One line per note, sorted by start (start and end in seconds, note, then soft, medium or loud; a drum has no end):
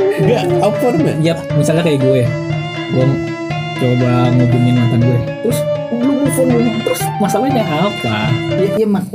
0.00 0.22 D4 medium
0.00 0.25 D5 medium
0.00 darbuka tek medium
0.23 0.49 C#4 medium
0.23 0.52 C#5 medium
0.23 darbuka dum medium
0.49 0.55 D4 medium
0.49 0.63 D5 medium
0.49 darbuka dum medium
0.56 0.62 C#4 medium
0.62 0.75 D4 medium
0.62 0.77 D5 medium
0.62 darbuka ka soft
0.74 0.99 E4 medium
0.74 1.02 E5 medium
0.74 darbuka tek medium
0.98 1.24 C#4 medium
0.98 1.25 C#5 medium
0.98 darbuka dum medium
1.25 1.49 C#4 medium
1.25 1.51 C#5 medium
1.50 1.76 D4 medium
1.50 1.98 D5 medium
1.50 darbuka dum medium
1.62 darbuka ka soft
1.76 2.00 C#4 medium
1.76 darbuka ka soft
1.99 2.26 D4 medium
1.99 2.26 D5 medium
1.99 darbuka tek medium
2.25 2.52 E4 medium
2.25 2.52 E5 medium
2.25 darbuka dum medium
2.50 2.76 F4 medium
2.50 2.94 F5 medium
2.50 darbuka dum medium
2.62 darbuka ka soft
2.74 3.00 E4 medium
2.74 darbuka tek medium
2.94 3.02 F5 medium
3.00 3.26 E4 medium
3.00 3.52 E5 medium
3.00 darbuka dum medium
3.27 3.50 E4 medium
3.50 3.76 F4 loud
3.50 4.01 F5 medium
3.50 darbuka dum medium
3.62 darbuka ka soft
3.75 4.00 E4 medium
3.75 darbuka ka soft
3.99 4.24 E4 medium
3.99 4.25 E5 medium
3.99 darbuka tek medium
4.25 4.31 E4 loud
4.25 4.37 E5 medium
4.25 darbuka dum medium
4.32 4.38 D4 medium
4.38 4.50 E4 medium
4.38 4.50 E5 medium
4.50 4.76 F4 medium
4.50 4.97 F5 medium
4.50 darbuka dum medium
4.63 darbuka ka soft
4.76 5.01 E4 medium
4.76 darbuka tek medium
5.01 5.26 C#4 medium
5.01 5.24 C#5 medium
5.01 darbuka dum medium
5.26 5.51 C#4 medium
5.26 5.53 C#5 medium
5.50 5.75 D4 medium
5.50 5.77 D5 medium
5.50 darbuka dum medium
5.63 darbuka ka soft
5.75 6.01 C#4 medium
5.75 6.02 C#5 medium
6.01 6.25 D4 medium
6.01 6.28 D5 medium
6.01 darbuka tek medium
6.13 darbuka ka soft
6.25 6.50 E4 medium
6.25 6.53 E5 medium
6.25 darbuka dum medium
6.50 6.57 F4 medium
6.50 7.02 F5 medium
6.50 darbuka dum loud
6.59 6.65 F4 medium
6.66 6.72 F4 medium
6.73 6.79 F4 medium
6.73 darbuka tek medium
6.80 6.87 F4 medium
6.88 6.95 F4 medium
7.00 7.50 G4 medium
7.00 7.08 G5 medium
7.00 darbuka dum medium
7.07 7.16 A5 medium
7.15 7.52 G5 medium
7.37 darbuka ka soft
7.49 7.58 F4 medium
7.49 8.53 F5 medium
7.49 darbuka dum medium
7.60 7.65 F4 medium
7.60 darbuka ka soft
7.67 7.73 F4 medium
7.74 7.81 F4 medium
7.74 darbuka ka soft
7.82 7.89 F4 medium
7.90 7.96 F4 medium
7.97 8.04 F4 medium
7.97 darbuka tek medium
8.06 8.10 F4 medium
8.12 8.18 F4 medium
8.24 8.52 E4 medium
8.24 darbuka dum medium
8.49 8.58 D4 medium
8.49 8.65 D5 medium
8.49 darbuka dum medium
8.58 8.65 E4 medium
8.58 darbuka ka soft
8.65 8.78 D4 medium
8.65 8.78 D5 medium
8.74 darbuka tek medium